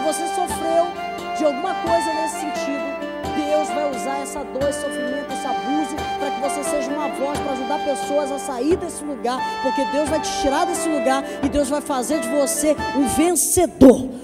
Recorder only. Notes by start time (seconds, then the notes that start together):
Already playing: G5
0.50 A5
0.54 G5
0.97 F5
1.20 F5
1.66 G5
1.87 A5
2.33 F5
2.39 G5
2.44 F5
2.56 E5
3.00 D5
3.24 G5
3.68 F5
3.92 F5
4.61 D5
5.28 G5
5.96 G5
6.19 G5
6.42 F5 G5
6.61 E5 F5
6.88 D5
6.99 E5
7.10 F5
7.33 G5
9.37 A5
10.06 G5
10.13 A5
10.20 A5
10.24 G5
10.76 E5
11.22 D5
12.11 E5
12.56 D5
12.79 A5
13.01 G5
13.24 F5